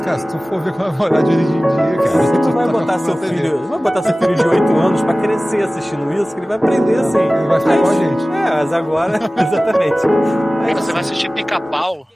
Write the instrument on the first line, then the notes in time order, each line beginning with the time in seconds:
upright piano
Already playing: C#2 E3 A3 B3 C#4 G#4
1.10 C#2 E3 A3 B3 C#4 F#4
1.63 C#5
1.78 E5
1.98 C#5
2.14 E3 B3 C#4
2.18 D#4 G#4
3.86 F#5
4.05 E5
4.22 C#5
4.39 B4
4.52 C#2 E3 A3 B3
4.56 C4 G#4
4.62 C#4
6.62 C#2 E3 A3 B3 C#4 F#4
7.15 C#5
7.30 E5
7.50 C#5
7.65 E3 B3 C#4
7.70 D#4 G#4
9.38 F#5
9.57 E5
9.73 C#5
9.91 B4
10.03 C#2 E3 A3 B3
10.07 C4 G#4
10.14 C#4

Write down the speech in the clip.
Cara, se tu for ver como é morar de hoje em dia, cara. Você não vai tá com a botar seu filho, não vai botar seu filho de 8 anos pra crescer assistindo isso, que ele vai aprender É, assim. ele vai ficar igual a gente. É, mas agora, exatamente. Mas, você vai assim, assistir Pica-Pau,